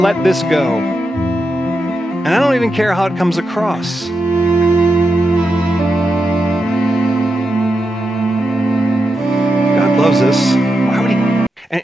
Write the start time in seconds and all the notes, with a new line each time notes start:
Already playing: F3 D4 F4
0.16 C3 C4 E4
0.41 E3
0.67 G3
0.91 A#3
1.14 F2 A2 E4
1.41 C3
1.64 F3
1.88 A3
2.10 F3 F4
2.37 C3
2.61 A2
2.85 C3
3.09 F3
3.34 A3
3.58 F3
3.83 C3
4.03 F2 F4
4.07 A3
5.37 E4
5.79 D4
6.66 A2 C4
7.53 A3
8.39 C4
9.20 C3 G3 D4 E4
10.44 C4
10.84 A#3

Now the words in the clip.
let this go. And I don't even care how it comes across. God loves us, why would He, and